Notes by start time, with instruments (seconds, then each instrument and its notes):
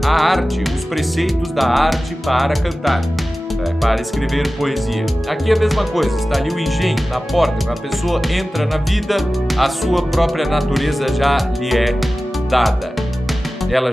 Already playing: analog synth pad A3 B3 E4
0.03 detuned saw bass B1, synth arpeggio sound B3, analog synth lead G#4, kick, closed hi-hat
0.19 closed hi-hat
0.34 detuned saw bass B1, synth arpeggio sound E4, closed hi-hat
0.50 detuned saw bass B1, closed hi-hat
0.66 detuned saw bass E2, analog synth lead F#4, synth arpeggio sound A4, kick, snare, closed hi-hat
0.82 closed hi-hat
0.98 detuned saw bass E2, synth arpeggio sound E4, closed hi-hat
1.13 detuned saw bass E2, closed hi-hat
1.29 detuned saw bass E2, synth arpeggio sound E3, analog synth lead E4, kick, closed hi-hat
1.45 closed hi-hat
1.61 detuned saw bass E2, synth arpeggio sound A3, closed hi-hat
1.76 detuned saw bass E1, closed hi-hat
1.92 detuned saw bass E2, synth arpeggio sound B3, kick, snare, closed hi-hat
2.08 closed hi-hat
2.24 detuned saw bass E2, synth arpeggio sound E4, closed hi-hat
2.39 detuned saw bass E2, closed hi-hat
2.55 detuned saw bass E2, synth arpeggio sound A4, kick, closed hi-hat
2.71 closed hi-hat
2.87 detuned saw bass E2, synth arpeggio sound E4, snare, closed hi-hat
3.03 detuned saw bass E2, closed hi-hat
3.19 detuned saw bass E2, synth arpeggio sound E3, analog synth lead E4, kick, snare, closed hi-hat
3.34 closed hi-hat
3.50 detuned saw bass E1, synth arpeggio sound A3, closed hi-hat
3.66 detuned saw bass E2, closed hi-hat
3.82 detuned saw bass A1, synth arpeggio sound E3, analog synth pad A3 C#5 G#5, analog synth lead A4, kick, closed hi-hat
3.98 closed hi-hat
4.13 detuned saw bass A1, synth arpeggio sound G#3, closed hi-hat
4.29 detuned saw bass A1, closed hi-hat
4.45 detuned saw bass A1, synth arpeggio sound A3, kick, snare, closed hi-hat
4.61 closed hi-hat
4.76 detuned saw bass A1, synth arpeggio sound C#4, closed hi-hat
4.92 detuned saw bass A2, closed hi-hat
5.08 detuned saw bass E2, synth arpeggio sound E4, analog synth lead G#4, kick, closed hi-hat
5.24 closed hi-hat
5.40 detuned saw bass E2, synth arpeggio sound C#4, closed hi-hat
5.55 detuned saw bass E2, closed hi-hat
5.71 detuned saw bass A1, synth arpeggio sound E3, analog synth lead B4, kick, snare, closed hi-hat
5.87 closed hi-hat
6.03 detuned saw bass A1, synth arpeggio sound G#3, closed hi-hat
6.17 detuned saw bass A1, analog synth lead A4, closed hi-hat
6.34 detuned saw bass A1, synth arpeggio sound A3, analog synth lead A4, kick, closed hi-hat
6.50 closed hi-hat
6.66 detuned saw bass A1, synth arpeggio sound C#4, closed hi-hat
6.82 detuned saw bass A2, closed hi-hat
6.97 detuned saw bass A1, synth arpeggio sound E4, kick, snare, closed hi-hat
7.13 closed hi-hat
7.29 detuned saw bass A1, synth arpeggio sound C#4, closed hi-hat
7.45 detuned saw bass A1, closed hi-hat
7.61 detuned saw bass A1, synth arpeggio sound E3, kick, closed hi-hat
7.76 closed hi-hat
7.92 detuned saw bass A1, synth arpeggio sound G#3, snare, closed hi-hat
8.08 detuned saw bass A1, closed hi-hat
8.24 detuned saw bass A1, synth arpeggio sound A3, kick, snare, closed hi-hat
8.40 closed hi-hat
8.55 detuned saw bass A2, synth arpeggio sound C#4, closed hi-hat
8.71 detuned saw bass A1, closed hi-hat
8.87 detuned saw bass B1, analog synth pad A3 B3 F#4 D5, synth arpeggio sound F#4, kick, closed hi-hat
9.03 closed hi-hat
9.18 detuned saw bass B1, synth arpeggio sound D4, analog synth lead F#4, closed hi-hat
9.34 detuned saw bass B1, closed hi-hat
9.50 detuned saw bass B1, synth arpeggio sound F#3, kick, snare, closed hi-hat
9.64 analog synth lead E4, closed hi-hat
9.82 detuned saw bass B1, synth arpeggio sound A3, analog synth lead E4, closed hi-hat
9.97 detuned saw bass F#1, closed hi-hat
10.13 detuned saw bass F#1, synth arpeggio sound B3, analog synth lead F#4, kick, closed hi-hat
10.29 closed hi-hat
10.45 detuned saw bass F#1, synth arpeggio sound D4, analog synth lead G#4, closed hi-hat
10.61 detuned saw bass F#1, closed hi-hat
10.76 detuned saw bass B1, synth arpeggio sound F#4, kick, snare, closed hi-hat
10.92 closed hi-hat
11.08 detuned saw bass B1, synth arpeggio sound D4, closed hi-hat
11.24 detuned saw bass B1, closed hi-hat
11.39 detuned saw bass B1, synth arpeggio sound F#3, analog synth lead F#4, kick, closed hi-hat
11.55 closed hi-hat
11.71 detuned saw bass B1, synth arpeggio sound A3, closed hi-hat
11.87 detuned saw bass F#1, closed hi-hat
12.03 detuned saw bass B1, synth arpeggio sound B3, kick, snare, closed hi-hat
12.18 closed hi-hat
12.34 detuned saw bass B1, synth arpeggio sound D4, closed hi-hat
12.50 detuned saw bass B1, closed hi-hat
12.66 detuned saw bass B1, synth arpeggio sound F#4, kick, closed hi-hat
12.82 closed hi-hat
12.97 detuned saw bass B1, synth arpeggio sound A3, snare, closed hi-hat
13.13 detuned saw bass B1, closed hi-hat
13.29 detuned saw bass B1, synth arpeggio sound A3, kick, snare, closed hi-hat
13.45 snare, closed hi-hat
13.61 detuned saw bass F#1, synth arpeggio sound F#3, closed hi-hat